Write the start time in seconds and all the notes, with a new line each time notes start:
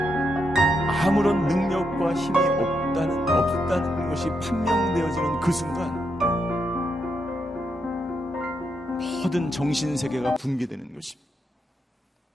Already playing: D#1 D#2 C#4 F#4 A#4 G#5 G#6
0.14 C#4
0.36 F#4
0.56 D#1 D#2 A#5 A#6
0.80 F4
1.02 C#4
1.25 F4
1.46 C5
1.69 F4
1.92 C#4
2.15 F4
2.34 C5 C#5 C#6
2.60 F4
2.82 C#4
3.07 F4
3.27 F1 F2 D#5 D#6
3.53 F4
3.75 C4
3.97 F4
4.21 C5
4.44 F4
4.67 C4 A#4 A#5
4.94 F4
5.17 C5 C6
5.44 F4
5.70 C4
5.95 F4
6.20 A#1 A#2 D5 D6
6.49 F4
6.75 C4
7.03 F4
7.28 C5
7.55 F4
7.83 C4
8.09 F4
8.34 C5 A#5 C6
8.40 F6 C7
8.60 F4
8.88 C4
9.12 F4
9.36 C2
9.59 C4
9.82 C5
10.03 D4
10.25 C4 D#5 G5